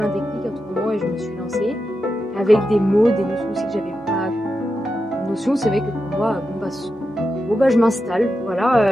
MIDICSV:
0, 0, Header, 1, 2, 480
1, 0, Start_track
1, 0, Tempo, 504626
1, 990, Time_signature, 3, 2, 24, 8
1, 3383, Tempo, 514580
1, 5303, Tempo, 518583
1, 7223, Tempo, 539568
1, 8283, End_track
2, 0, Start_track
2, 0, Title_t, "Felt piano"
2, 0, Program_c, 0, 0
2, 0, Control_c, 0, 64, 127
2, 0, Note_on_c, 0, 38, 58
2, 0, Note_on_c, 0, 62, 45
2, 0, Note_on_c, 0, 66, 51
2, 0, Note_on_c, 0, 69, 84
2, 19, Note_on_c, 0, 74, 83
2, 31, Note_on_c, 0, 61, 44
2, 133, Note_off_c, 0, 62, 0
2, 187, Note_on_c, 0, 62, 43
2, 189, Note_off_c, 0, 61, 0
2, 335, Note_off_c, 0, 66, 0
2, 335, Note_on_c, 0, 66, 47
2, 446, Note_off_c, 0, 62, 0
2, 503, Note_on_c, 0, 62, 45
2, 508, Note_off_c, 0, 74, 0
2, 600, Note_off_c, 0, 66, 0
2, 653, Note_on_c, 0, 66, 48
2, 724, Note_off_c, 0, 69, 0
2, 724, Note_on_c, 0, 69, 78
2, 763, Note_off_c, 0, 62, 0
2, 812, Note_on_c, 0, 62, 49
2, 918, Note_off_c, 0, 66, 0
2, 960, Note_on_c, 0, 71, 84
2, 965, Note_on_c, 0, 40, 57
2, 967, Note_off_c, 0, 38, 0
2, 978, Note_off_c, 0, 69, 0
2, 982, Note_off_c, 0, 62, 0
2, 1007, Control_c, 0, 64, 0
2, 1133, Note_on_c, 0, 66, 46
2, 1165, Control_c, 0, 64, 127
2, 1300, Note_on_c, 0, 59, 45
2, 1399, Note_off_c, 0, 66, 0
2, 1438, Note_off_c, 0, 71, 0
2, 1452, Note_on_c, 0, 71, 95
2, 1456, Note_on_c, 0, 57, 44
2, 1562, Note_off_c, 0, 59, 0
2, 1623, Note_off_c, 0, 57, 0
2, 1628, Note_on_c, 0, 59, 44
2, 1786, Note_on_c, 0, 66, 52
2, 1885, Note_off_c, 0, 59, 0
2, 1933, Note_on_c, 0, 69, 79
2, 1940, Note_off_c, 0, 71, 0
2, 1945, Note_on_c, 0, 59, 50
2, 2044, Note_off_c, 0, 66, 0
2, 2096, Note_on_c, 0, 66, 49
2, 2203, Note_off_c, 0, 59, 0
2, 2261, Note_on_c, 0, 59, 52
2, 2358, Note_off_c, 0, 66, 0
2, 2377, Note_off_c, 0, 40, 0
2, 2405, Note_on_c, 0, 68, 85
2, 2412, Note_on_c, 0, 37, 64
2, 2420, Note_off_c, 0, 69, 0
2, 2424, Note_off_c, 0, 59, 0
2, 2446, Control_c, 0, 64, 0
2, 2575, Control_c, 0, 64, 127
2, 2595, Note_on_c, 0, 64, 49
2, 2756, Note_on_c, 0, 61, 52
2, 2844, Note_off_c, 0, 64, 0
2, 2891, Note_off_c, 0, 68, 0
2, 2902, Note_on_c, 0, 73, 93
2, 2908, Note_on_c, 0, 59, 44
2, 3004, Note_off_c, 0, 61, 0
2, 3065, Note_off_c, 0, 59, 0
2, 3076, Note_on_c, 0, 61, 52
2, 3120, Note_off_c, 0, 73, 0
2, 3134, Note_on_c, 0, 73, 79
2, 3228, Note_on_c, 0, 64, 53
2, 3325, Note_off_c, 0, 61, 0
2, 3380, Note_off_c, 0, 73, 0
2, 3387, Note_on_c, 0, 76, 95
2, 3395, Note_on_c, 0, 61, 51
2, 3483, Note_off_c, 0, 64, 0
2, 3550, Note_on_c, 0, 64, 54
2, 3650, Note_off_c, 0, 61, 0
2, 3731, Note_on_c, 0, 61, 52
2, 3812, Note_off_c, 0, 64, 0
2, 3830, Note_off_c, 0, 37, 0
2, 3862, Note_on_c, 0, 81, 97
2, 3864, Note_on_c, 0, 45, 68
2, 3877, Note_off_c, 0, 76, 0
2, 3886, Note_off_c, 0, 61, 0
2, 3895, Control_c, 0, 64, 0
2, 4045, Note_on_c, 0, 64, 54
2, 4053, Control_c, 0, 64, 127
2, 4216, Note_on_c, 0, 61, 53
2, 4295, Note_off_c, 0, 64, 0
2, 4357, Note_on_c, 0, 59, 52
2, 4459, Note_off_c, 0, 61, 0
2, 4513, Note_off_c, 0, 59, 0
2, 4514, Note_on_c, 0, 61, 48
2, 4584, Note_off_c, 0, 81, 0
2, 4591, Note_on_c, 0, 78, 87
2, 4672, Note_on_c, 0, 64, 48
2, 4764, Note_off_c, 0, 61, 0
2, 4826, Note_off_c, 0, 78, 0
2, 4835, Note_on_c, 0, 76, 76
2, 4840, Note_on_c, 0, 61, 53
2, 4922, Note_off_c, 0, 64, 0
2, 4985, Note_on_c, 0, 64, 51
2, 5087, Note_off_c, 0, 61, 0
2, 5151, Note_on_c, 0, 61, 55
2, 5239, Note_off_c, 0, 64, 0
2, 5260, Note_off_c, 0, 45, 0
2, 5307, Note_off_c, 0, 61, 0
2, 5308, Note_off_c, 0, 76, 0
2, 5308, Note_on_c, 0, 78, 106
2, 5311, Note_on_c, 0, 38, 65
2, 5320, Control_c, 0, 64, 0
2, 5462, Note_on_c, 0, 66, 53
2, 5496, Control_c, 0, 64, 127
2, 5612, Note_on_c, 0, 62, 50
2, 5718, Note_off_c, 0, 66, 0
2, 5769, Note_on_c, 0, 74, 85
2, 5779, Note_on_c, 0, 61, 46
2, 5785, Note_off_c, 0, 78, 0
2, 5873, Note_off_c, 0, 62, 0
2, 5931, Note_on_c, 0, 62, 48
2, 5941, Note_off_c, 0, 61, 0
2, 6016, Note_off_c, 0, 74, 0
2, 6102, Note_on_c, 0, 66, 49
2, 6192, Note_off_c, 0, 62, 0
2, 6260, Note_on_c, 0, 62, 51
2, 6357, Note_off_c, 0, 66, 0
2, 6416, Note_on_c, 0, 66, 54
2, 6516, Note_off_c, 0, 62, 0
2, 6595, Note_on_c, 0, 62, 50
2, 6674, Note_off_c, 0, 66, 0
2, 6707, Note_off_c, 0, 38, 0
2, 6740, Note_on_c, 0, 76, 87
2, 6747, Note_off_c, 0, 62, 0
2, 6750, Note_on_c, 0, 40, 65
2, 6755, Control_c, 0, 64, 0
2, 6892, Control_c, 0, 64, 127
2, 6907, Note_on_c, 0, 66, 50
2, 7058, Note_on_c, 0, 59, 48
2, 7162, Note_off_c, 0, 66, 0
2, 7221, Note_on_c, 0, 71, 90
2, 7224, Note_off_c, 0, 76, 0
2, 7229, Note_on_c, 0, 57, 44
2, 7316, Note_off_c, 0, 59, 0
2, 7374, Note_on_c, 0, 59, 45
2, 7384, Note_off_c, 0, 57, 0
2, 7538, Note_on_c, 0, 66, 45
2, 7631, Note_off_c, 0, 59, 0
2, 7693, Note_on_c, 0, 73, 74
2, 7697, Note_off_c, 0, 71, 0
2, 7700, Note_on_c, 0, 59, 43
2, 7794, Note_off_c, 0, 66, 0
2, 7856, Note_on_c, 0, 66, 45
2, 7956, Note_off_c, 0, 59, 0
2, 8019, Note_on_c, 0, 59, 43
2, 8116, Note_off_c, 0, 66, 0
2, 8135, Note_off_c, 0, 73, 0
2, 8149, Note_on_c, 0, 73, 79
2, 8152, Note_off_c, 0, 40, 0
2, 8156, Note_on_c, 0, 37, 50
2, 8182, Note_off_c, 0, 59, 0
2, 8202, Control_c, 0, 64, 0
2, 8283, Note_off_c, 0, 37, 0
2, 8283, Note_off_c, 0, 73, 0
2, 8283, End_track
0, 0, End_of_file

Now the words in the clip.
un déclic, un tournant et je me suis lancée avec des mots, des notions aussi que j'avais pas notion. C'est vrai que pour moi, bon bah, bon bah je m'installe, voilà.